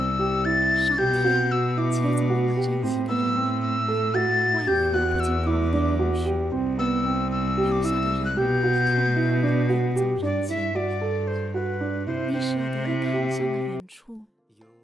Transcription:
0.00 1.00 C2 medium
0.00 0.47 E6 medium
0.19 0.38 G4 medium
0.45 0.83 E4 medium
0.45 1.00 A6 loud
0.98 2.84 B2 medium
0.98 1.17 G4 medium
0.98 1.53 G6 loud
1.24 1.62 F#4 medium
1.52 1.80 E6 medium
1.77 1.96 E4 medium
1.77 2.57 D6 medium
2.04 2.23 D4 medium
2.30 2.49 F#4 medium
2.57 2.75 G4 medium
2.83 4.69 A2 medium
2.83 3.02 C4 medium
3.09 3.28 B3 medium
3.09 3.58 E6 medium
3.36 3.73 C4 medium
3.62 4.16 E6 loud
3.88 4.07 A4 medium
4.14 4.52 F#4 medium
4.14 4.69 A6 loud
4.67 6.53 E2 medium
4.67 4.86 G4 medium
4.67 4.95 G6 loud
4.94 5.32 F#4 medium
4.94 5.22 F#6 medium
5.20 5.48 E6 medium
5.46 5.65 E4 medium
5.46 6.26 D6 medium
5.73 5.92 D4 medium
5.99 6.18 F#4 medium
6.25 6.44 G4 medium
6.52 8.38 C2 medium
6.52 6.71 C4 medium
6.78 6.97 B3 medium
6.78 7.28 E6 medium
7.05 7.43 C4 medium
7.32 7.73 E6 medium
7.57 7.76 G4 medium
7.72 7.87 D6 medium
7.84 8.22 E4 medium
7.84 8.24 E6 loud
8.25 8.40 F#6 medium
8.37 10.18 B2 medium
8.37 8.56 G4 medium
8.37 9.70 G6 loud
8.63 9.01 F#4 medium
9.16 9.35 E4 medium
9.43 9.62 D4 medium
9.69 9.88 F#4 medium
9.96 10.15 G4 medium
10.22 12.09 G2 medium
10.22 10.41 D4 medium
10.22 10.47 D5 medium
10.49 10.68 E4 medium
10.49 10.77 E5 medium
10.75 10.94 F#4 medium
10.75 11.29 D5 medium
11.01 11.39 A4 medium
11.27 11.54 C5 medium
11.54 11.73 F#4 medium
11.54 12.04 B4 medium
11.81 12.00 D4 medium
12.07 13.80 C3 medium
12.07 12.26 E4 medium
12.07 12.32 C5 medium
12.33 12.72 C4 medium
12.33 12.58 C5 medium
12.59 12.87 C5 medium
12.86 13.06 E4 medium
12.86 13.66 E5 medium
13.13 13.32 G4 medium
13.39 13.77 G4 medium

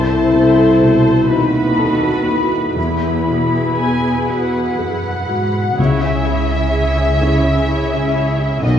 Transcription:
0.00 1.25 C2 medium
0.00 1.26 C2 medium
0.00 1.25 E4 medium
0.00 1.29 A4 medium
0.00 0.31 C5 medium
0.00 1.25 C5 medium
0.00 1.29 A5 medium
0.33 1.10 C3 soft
0.33 0.81 C5 soft
0.80 1.58 B2 soft
0.80 1.30 C5 medium
1.27 2.77 D#2 soft
1.27 2.73 D#4 medium
1.27 2.08 E4 soft
1.27 2.77 F#4 soft
1.27 1.77 B4 soft
1.27 2.77 B4 soft
1.27 2.73 B5 medium
1.78 2.27 A4 soft
1.78 2.58 A4 soft
2.27 2.77 E4 soft
2.27 2.76 B4 soft
2.76 4.15 E2 soft
2.76 5.74 E2 soft
2.76 4.29 E4 medium
2.76 5.58 E4 soft
2.76 5.57 G#4 soft
2.76 5.54 B4 soft
2.76 5.54 B5 soft
3.28 4.09 B2 soft
3.78 4.59 B3 soft
3.78 4.25 G#5 medium
4.28 4.75 E2 soft
4.28 5.09 F#4 soft
4.28 5.79 F#5 medium
4.78 5.28 F#2 soft
4.78 5.58 G#4 soft
5.29 5.77 G#2 soft
5.29 5.78 F#4 soft
5.77 8.59 C#2 soft
5.77 7.18 C#2 soft
5.77 8.59 C#3 soft
5.77 6.00 E4 soft
5.77 6.00 G#4 soft
5.77 6.00 C#5 soft
5.77 8.63 E5 medium
6.02 6.26 C#4 soft
6.02 6.25 E4 soft
6.02 6.27 G#4 soft
6.02 6.27 E5 soft
6.26 6.50 E4 soft
6.26 6.49 E4 soft
6.26 6.51 G#4 soft
6.26 6.50 C#5 soft
6.49 6.74 C#4 soft
6.49 6.72 E4 soft
6.49 6.74 G#4 soft
6.49 6.74 E5 soft
6.73 6.96 E4 soft
6.73 6.96 G#4 soft
6.73 6.96 C#5 soft
6.97 7.21 C#4 soft
6.97 7.21 E4 soft
6.97 7.22 G#4 soft
6.97 7.22 E5 soft
7.21 8.59 C#4 soft
7.21 7.45 E4 soft
7.21 8.59 E4 soft
7.21 7.44 E4 soft
7.21 8.59 G#4 soft
7.21 7.46 G#4 soft
7.21 7.45 C#5 soft
7.43 7.69 C#4 soft
7.43 7.69 E4 soft
7.43 7.68 G#4 soft
7.43 7.68 E5 soft
7.67 7.90 E4 soft
7.67 7.91 E4 soft
7.67 7.91 G#4 soft
7.67 7.90 C#5 soft
7.91 8.17 C#4 soft
7.91 8.16 E4 soft
7.91 8.16 G#4 soft
7.91 8.16 E5 soft
8.14 8.39 E4 soft
8.14 8.40 G#4 soft
8.14 8.39 C#5 soft
8.38 8.64 C#4 soft
8.38 8.63 E4 soft
8.38 8.62 G#4 soft
8.38 8.63 E5 soft
8.62 8.79 B1 medium
8.62 8.79 B1 soft
8.62 8.79 B2 soft
8.62 8.79 D#3 soft
8.62 8.79 D#4 soft
8.62 8.79 F#4 soft
8.62 8.79 D#5 soft
8.62 8.79 D#5 medium

